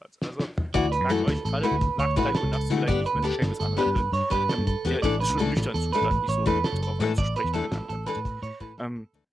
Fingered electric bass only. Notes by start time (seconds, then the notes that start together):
0.75 D2
1.01 F#2
1.27 D2
1.45 A1
1.71 D2
1.98 D2
2.17 A1
2.43 C#2
2.70 D3
2.88 G1
3.15 D2
3.42 G1
3.60 G1
3.86 G2
4.12 G2
4.31 G2
4.58 G2
4.85 E2
5.03 A1
5.30 C#2
5.56 A1
5.74 E2
6.02 A1
6.28 A1
6.46 E2
6.72 F#1
7.00 A2
7.18 A1
7.44 E2
7.72 A1
7.90 A1
8.16 A2
8.42 A2
8.61 A2
8.86 A2
9.13 D2